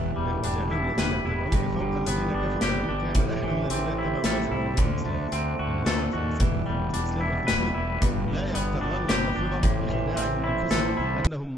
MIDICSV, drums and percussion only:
0, 0, Header, 1, 2, 480
1, 0, Start_track
1, 0, Tempo, 540541
1, 1353, Time_signature, 3, 2, 24, 8
1, 10008, End_track
2, 0, Start_track
2, 0, Title_t, "Drums"
2, 387, Note_on_c, 9, 42, 48
2, 475, Note_off_c, 9, 42, 0
2, 869, Note_on_c, 9, 38, 68
2, 869, Note_on_c, 9, 42, 48
2, 958, Note_off_c, 9, 38, 0
2, 958, Note_off_c, 9, 42, 0
2, 1352, Note_on_c, 9, 36, 89
2, 1353, Note_on_c, 9, 42, 53
2, 1440, Note_off_c, 9, 36, 0
2, 1442, Note_off_c, 9, 42, 0
2, 1834, Note_on_c, 9, 42, 55
2, 1922, Note_off_c, 9, 42, 0
2, 2319, Note_on_c, 9, 38, 61
2, 2319, Note_on_c, 9, 42, 52
2, 2407, Note_off_c, 9, 38, 0
2, 2407, Note_off_c, 9, 42, 0
2, 2794, Note_on_c, 9, 42, 61
2, 2799, Note_on_c, 9, 36, 95
2, 2883, Note_off_c, 9, 42, 0
2, 2887, Note_off_c, 9, 36, 0
2, 3286, Note_on_c, 9, 42, 55
2, 3375, Note_off_c, 9, 42, 0
2, 3764, Note_on_c, 9, 38, 67
2, 3764, Note_on_c, 9, 42, 60
2, 3853, Note_off_c, 9, 38, 0
2, 3853, Note_off_c, 9, 42, 0
2, 4237, Note_on_c, 9, 42, 61
2, 4243, Note_on_c, 9, 36, 94
2, 4326, Note_off_c, 9, 42, 0
2, 4332, Note_off_c, 9, 36, 0
2, 4725, Note_on_c, 9, 42, 50
2, 4813, Note_off_c, 9, 42, 0
2, 5206, Note_on_c, 9, 38, 72
2, 5206, Note_on_c, 9, 42, 51
2, 5295, Note_off_c, 9, 38, 0
2, 5295, Note_off_c, 9, 42, 0
2, 5682, Note_on_c, 9, 42, 53
2, 5686, Note_on_c, 9, 36, 95
2, 5771, Note_off_c, 9, 42, 0
2, 5775, Note_off_c, 9, 36, 0
2, 6161, Note_on_c, 9, 42, 51
2, 6250, Note_off_c, 9, 42, 0
2, 6641, Note_on_c, 9, 38, 69
2, 6641, Note_on_c, 9, 42, 59
2, 6730, Note_off_c, 9, 38, 0
2, 6730, Note_off_c, 9, 42, 0
2, 7120, Note_on_c, 9, 42, 61
2, 7121, Note_on_c, 9, 36, 95
2, 7209, Note_off_c, 9, 42, 0
2, 7210, Note_off_c, 9, 36, 0
2, 7593, Note_on_c, 9, 42, 59
2, 7682, Note_off_c, 9, 42, 0
2, 8073, Note_on_c, 9, 38, 73
2, 8073, Note_on_c, 9, 42, 57
2, 8162, Note_off_c, 9, 38, 0
2, 8162, Note_off_c, 9, 42, 0
2, 8552, Note_on_c, 9, 42, 61
2, 8553, Note_on_c, 9, 36, 97
2, 8641, Note_off_c, 9, 42, 0
2, 8642, Note_off_c, 9, 36, 0
2, 9032, Note_on_c, 9, 42, 55
2, 9120, Note_off_c, 9, 42, 0
2, 9509, Note_on_c, 9, 38, 68
2, 9509, Note_on_c, 9, 42, 50
2, 9598, Note_off_c, 9, 38, 0
2, 9598, Note_off_c, 9, 42, 0
2, 10008, End_track
0, 0, End_of_file